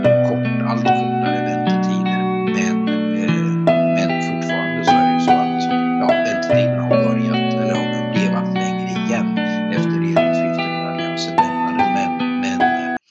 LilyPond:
<<
  \new Staff \with { instrumentName = "Felt piano" } { \time 4/4 \key e \minor \tempo 4 = 74 d''4 fis''2~ fis''8 r8 | r8 e''4. g''8 fis''4 e''8 | d''8 cis''4 r2 r8 | r8 e''4. a''8 g''4 fis''8 | }
  \new Staff \with { instrumentName = "Clean electric guitar" } { \time 4/4 \key e \minor b,8 a8 fis'8 d'8 fis8 fis'8 a8 d'8 | e8 b8 g'8 e'8 b8 g'8 b8 e'8 | b,8 a8 fis'8 d'8 fis8 fis'8 a8 d'8 | e8 b8 g'8 e'8 b8 g'8 b8 e'8 | }
>>